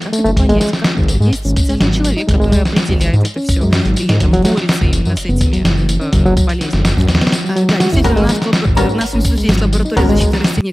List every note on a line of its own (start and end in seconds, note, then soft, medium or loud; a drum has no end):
0.02 closed hi-hat soft
0.02 tambourine soft
0.12 0.23 A3 loud
0.12 closed hi-hat medium
0.12 tambourine medium
0.25 0.35 F#1 medium
0.25 0.30 A3 medium
0.25 tambourine soft
0.36 0.47 G#1 loud
0.36 0.48 G#3 medium
0.36 kick loud
0.36 closed hi-hat medium
0.36 tambourine soft
0.49 0.59 G#1 loud
0.49 0.57 G#3 loud
0.49 closed hi-hat soft
0.49 tambourine soft
0.61 snare medium
0.61 closed hi-hat medium
0.61 tambourine medium
0.73 snare medium
0.73 tambourine soft
0.84 snare loud
0.84 closed hi-hat medium
0.84 tambourine soft
0.97 1.17 G#1 medium
0.97 kick medium
0.97 tambourine soft
1.08 closed hi-hat medium
1.08 tambourine medium
1.20 1.30 G#2 loud
1.20 tambourine soft
1.32 1.43 G#1 soft
1.32 closed hi-hat medium
1.32 tambourine soft
1.45 1.54 G#1 medium
1.45 1.68 C#4 medium
1.45 tambourine soft
1.56 kick medium
1.56 closed hi-hat medium
1.56 tambourine medium
1.69 1.78 G#1 soft
1.69 1.77 G#3 medium
1.69 closed hi-hat soft
1.69 tambourine soft
1.80 2.13 G#1 loud
1.80 2.16 F#3 medium
1.80 snare loud
1.80 closed hi-hat medium
1.80 tambourine soft
1.94 tambourine soft
2.04 closed hi-hat medium
2.04 tambourine medium
2.17 2.25 D#4 medium
2.17 tambourine soft
2.27 2.39 G#1 medium
2.27 2.39 G#3 medium
2.27 kick loud
2.27 closed hi-hat medium
2.27 tambourine soft
2.40 2.50 G#1 loud
2.40 2.49 G#3 loud
2.40 tambourine soft
2.52 2.61 G#3 medium
2.52 kick medium
2.52 closed hi-hat medium
2.52 tambourine medium
2.65 snare medium
2.65 tambourine soft
2.76 snare loud
2.76 closed hi-hat medium
2.76 tambourine soft
2.89 3.09 G#1 medium
2.89 kick medium
2.89 tambourine soft
3.01 closed hi-hat medium
3.01 tambourine medium
3.13 3.23 G#2 loud
3.13 tambourine soft
3.25 closed hi-hat medium
3.25 tambourine soft
3.36 3.60 C#4 medium
3.36 tambourine soft
3.49 kick medium
3.49 closed hi-hat medium
3.49 tambourine medium
3.61 3.81 F#2 loud
3.61 3.69 G#3 medium
3.61 tambourine soft
3.73 4.08 F#3 medium
3.73 snare loud
3.73 closed hi-hat medium
3.73 tambourine soft
3.85 3.95 G#1 medium
3.85 closed hi-hat soft
3.85 tambourine soft
3.96 closed hi-hat medium
3.96 tambourine medium
4.09 4.19 G#2 loud
4.09 4.17 D#4 medium
4.09 snare loud
4.09 closed hi-hat medium
4.09 tambourine soft
4.20 4.31 F#1 medium
4.20 4.32 F#3 medium
4.20 kick loud
4.20 closed hi-hat medium
4.20 tambourine soft
4.33 4.43 F#1 loud
4.33 4.41 F#3 loud
4.33 closed hi-hat soft
4.33 tambourine soft
4.44 4.54 F#3 medium
4.44 snare medium
4.44 closed hi-hat medium
4.44 tambourine medium
4.57 snare medium
4.57 tambourine soft
4.69 snare loud
4.69 closed hi-hat medium
4.69 tambourine soft
4.81 5.01 F#1 medium
4.81 kick medium
4.81 tambourine soft
4.93 closed hi-hat medium
4.93 tambourine medium
5.05 5.15 F#2 loud
5.05 tambourine soft
5.17 5.27 F#1 soft
5.17 closed hi-hat medium
5.17 tambourine soft
5.29 5.38 F#1 medium
5.29 5.52 B3 medium
5.29 tambourine soft
5.41 kick medium
5.41 closed hi-hat medium
5.41 tambourine medium
5.53 5.63 F#1 soft
5.53 5.61 F#3 medium
5.53 closed hi-hat soft
5.53 tambourine soft
5.64 5.98 F#1 medium
5.64 6.00 E3 medium
5.64 snare loud
5.64 closed hi-hat medium
5.64 tambourine soft
5.77 tambourine soft
5.89 closed hi-hat medium
5.89 tambourine medium
6.01 6.10 C#4 medium
6.01 tambourine soft
6.13 6.23 F#1 medium
6.13 6.24 F#3 medium
6.13 kick loud
6.13 closed hi-hat medium
6.13 tambourine soft
6.25 6.35 F#1 loud
6.25 6.34 F#3 loud
6.25 tambourine soft
6.37 6.46 F#3 medium
6.37 kick loud
6.37 closed hi-hat medium
6.37 tambourine medium
6.49 closed hi-hat soft
6.49 tambourine soft
6.61 snare soft
6.61 closed hi-hat medium
6.61 tambourine soft
6.73 6.93 F#1 medium
6.73 snare soft
6.73 tambourine soft
6.85 snare loud
6.85 closed hi-hat medium
6.85 tambourine medium
6.97 7.07 F#2 loud
6.97 kick medium
6.97 tambourine soft
7.08 7.19 E2 medium
7.08 snare medium
7.08 closed hi-hat medium
7.08 tambourine soft
7.15 snare medium
7.15 closed hi-hat medium
7.21 7.32 B3 medium
7.21 snare medium
7.21 closed hi-hat medium
7.21 tambourine soft
7.27 snare medium
7.27 closed hi-hat medium
7.32 snare loud
7.32 closed hi-hat medium
7.32 tambourine medium
7.45 7.53 F#3 medium
7.45 tambourine soft
7.56 7.68 F#3 medium
7.56 closed hi-hat medium
7.56 tambourine soft
7.69 snare loud
7.69 closed hi-hat medium
7.69 tambourine soft
7.80 7.89 F#4 loud
7.80 snare loud
7.80 closed hi-hat medium
7.80 tambourine medium
7.92 8.03 F#1 loud
7.92 8.01 E4 medium
7.92 kick medium
7.92 tambourine soft
8.04 8.15 G#1 loud
8.04 8.15 G#3 medium
8.04 8.11 B3 medium
8.04 8.11 C#4 medium
8.04 8.11 F#4 medium
8.04 8.11 A#4 loud
8.04 kick loud
8.04 closed hi-hat medium
8.04 tambourine soft
8.16 8.27 G#1 loud
8.16 8.25 G#3 loud
8.16 closed hi-hat soft
8.16 tambourine soft
8.28 8.37 G#3 medium
8.28 snare soft
8.28 closed hi-hat medium
8.28 tambourine medium
8.42 snare medium
8.42 tambourine soft
8.53 snare loud
8.53 closed hi-hat medium
8.53 tambourine soft
8.65 8.85 G#1 medium
8.65 kick medium
8.65 tambourine soft
8.76 8.83 B3 medium
8.76 8.83 C#4 medium
8.76 8.83 F#4 medium
8.76 8.83 A#4 medium
8.76 closed hi-hat medium
8.76 tambourine medium
8.89 8.99 G#2 loud
8.89 tambourine soft
9.01 9.11 G#1 soft
9.01 closed hi-hat medium
9.01 tambourine soft
9.13 9.23 G#1 medium
9.13 9.36 C#4 medium
9.13 tambourine soft
9.24 kick medium
9.24 closed hi-hat medium
9.24 tambourine medium
9.37 9.47 G#1 soft
9.37 9.45 G#3 medium
9.37 closed hi-hat soft
9.37 tambourine soft
9.49 9.82 G#1 medium
9.49 9.84 F#3 medium
9.49 snare loud
9.49 closed hi-hat medium
9.49 tambourine soft
9.61 tambourine soft
9.73 closed hi-hat medium
9.73 tambourine medium
9.85 9.93 D#4 medium
9.85 tambourine soft
9.96 10.07 G#1 loud
9.96 10.08 G#3 medium
9.96 10.61 B3 medium
9.96 10.61 C#4 medium
9.96 10.61 F#4 medium
9.96 10.61 A#4 loud
9.96 kick loud
9.96 closed hi-hat medium
9.96 tambourine soft
10.09 10.18 G#1 loud
10.09 10.18 G#3 loud
10.09 tambourine soft
10.20 10.30 G#3 medium
10.20 kick loud
10.20 closed hi-hat medium
10.20 tambourine medium
10.33 snare medium
10.33 tambourine soft
10.44 snare loud
10.44 closed hi-hat medium
10.44 tambourine soft
10.57 10.61 G#1 medium
10.57 kick medium
10.57 tambourine soft